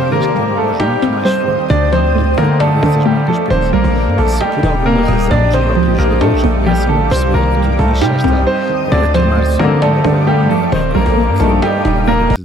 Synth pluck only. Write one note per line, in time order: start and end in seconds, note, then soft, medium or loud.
0.00 1.02 C3 loud
0.12 1.25 D#3 medium
0.35 1.24 G3 medium
0.80 1.70 D#4 loud
1.02 1.70 C4 medium
1.25 1.70 G3 medium
1.47 1.70 D#3 medium
1.70 2.83 D3 medium
1.93 3.05 F3 medium
2.15 3.04 A3 medium
2.60 3.50 D5 loud
2.83 3.50 D4 medium
3.05 3.50 A3 medium
3.28 3.50 F3 medium
3.51 4.63 D#3 loud
3.73 4.86 G3 medium
3.96 4.84 A#3 medium
4.41 5.31 D#5 loud
4.63 5.31 D#4 medium
4.86 5.31 A#3 loud
5.08 5.31 G3 medium
5.31 6.44 A#2 loud
5.53 6.66 D3 medium
5.76 6.65 F3 medium
6.21 7.11 D4 loud
6.44 7.11 A#3 medium
6.66 7.11 F3 medium
6.89 7.11 D3 medium
7.11 8.24 C3 loud
7.34 8.47 D#3 medium
7.56 8.46 G3 medium
8.01 8.92 D#4 loud
8.24 8.92 C4 medium
8.47 8.92 G3 medium
8.69 8.92 D#3 medium
8.92 10.05 D3 medium
9.14 10.27 F3 medium
9.37 10.26 A3 medium
9.82 10.72 D5 loud
10.04 10.72 D4 medium
10.27 10.72 A3 medium
10.49 10.72 F3 medium
10.72 11.85 D#3 loud
10.95 12.08 G3 medium
11.17 12.06 A#3 medium
11.62 12.36 D#5 loud
11.85 12.36 D#4 medium
12.07 12.36 A#3 loud
12.30 12.36 G3 medium